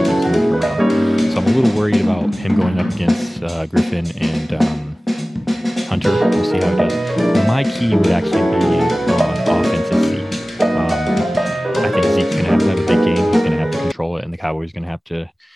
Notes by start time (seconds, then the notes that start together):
Already playing: F#3 B3 C#4 E4
0.04 C#2 A4, kick, hi-hat pedal, ride
0.22 F#4, ride
0.32 A#1 G#3 A#3 C#4 E4 G#4, kick, ride
0.49 muted upright bass stroke
0.53 B4
0.61 G#1 D#5, kick, hi-hat pedal, ride
0.78 G3 A#3 C#4 D#4 C#5
0.89 G1, kick, ride
1.18 A#1, kick, hi-hat pedal, ride
1.36 ride
1.46 G#1, snare
1.64 snare
1.75 kick, hi-hat pedal
1.93 snare
2.03 high tom
2.21 high tom
2.32 kick, hi-hat pedal
2.50 high tom
2.61 floor tom
2.79 floor tom
2.90 kick, hi-hat pedal
3.08 snare
3.19 snare
3.36 kick
3.48 hi-hat pedal
3.76 snare
4.04 hi-hat pedal
4.22 snare
4.34 snare
4.50 kick
4.60 snare, hi-hat pedal
5.07 snare
5.18 hi-hat pedal, mid tom
5.36 kick
5.47 snare
5.64 snare
5.76 snare, hi-hat pedal
5.93 kick
6.04 B1 G#4 B4, kick, crash
6.20 F#3 A#3 B3 D#4, muted upright bass stroke
6.32 D#2 D#4 G#4, kick, hi-hat pedal, ride
6.51 F#4 A#4
6.61 F#2 G#4 B4, kick, ride
6.78 F#3 A#3 B3 D#4 B4 D#5
6.89 B2, kick, hi-hat pedal, ride
7.07 A#4 C#5, ride
7.16 A#2 F3 G#3 D4 E4 D5, kick, ride
7.21 A#4
7.35 C5 E5, snare, ride
7.45 F2, hi-hat pedal
7.64 snare, ride
7.75 E2, kick, ride
7.91 F3 G#3 D4 E4
8.04 D2 F4 A#4, kick, hi-hat pedal, ride
8.22 G4 A#4
8.31 A1 F#3 B3 C#4 E4 A4 C#5, kick, ride
8.52 F#4 A4
8.60 B1 G#4, kick, hi-hat pedal, ride
8.65 E4
8.70 snare
8.79 F#4 A4, snare
8.89 C#2 F#4 B4, kick, ride
9.07 A4 C#5, snare
9.18 B1 A4 D#5, kick, hi-hat pedal, ride
9.36 C#5 E5, ride
9.45 A#1 G#3 A#3 C#4 E4 A#4 D#5, kick, ride
9.61 A#4 C#5, muted upright bass stroke, snare, ride
9.74 G#1, hi-hat pedal
9.90 G3 A#3 C#4 D#4, snare, ride
10.03 G1, kick, ride
10.31 A#1, kick, hi-hat pedal, ride
10.48 ride
10.59 G#1 F#3 A#3 B3 D#4 B4 D#5, kick, ride
10.89 D#2 D#5 F#5, kick, hi-hat pedal, ride
11.06 G3 A3 C4 F4, ride
11.17 F2 C5 F5, kick, ride
11.35 C5 D#5, kick, crash
11.45 C3, hi-hat pedal
11.65 G4 B4
11.74 A#2 G#4 C5, kick, ride
11.82 G#2
11.92 F2 A#4 C#5
12.02 G#2 G#3 C4 C#4 F4, kick, hi-hat pedal, ride
12.20 ride
12.31 D#2, kick, ride
12.40 C#2
12.47 A#1 G3 A#3 C#4 D#4
12.59 G2 G4 A#4, kick, hi-hat pedal, ride
12.77 ride
12.86 G#2 F#3 A#3 B3 D#4 G#4 B4, kick, ride
13.16 E2 D#4 G#4, kick, hi-hat pedal, ride
13.33 F#3 A#3 B3 F#4 A#4, snare, ride
13.44 D#2
13.62 G#4 B4
13.72 C#2 G#4 C#5, kick, hi-hat pedal, ride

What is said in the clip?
He was moving around, so I'm a little worried about him going up against uh, Griffen and um, Hunter. We'll see how it does. My key would actually be on offense is Zeke. Um, I think Zeke's going to have to have a big game. He's going to have to control it, and the Cowboys are going to have to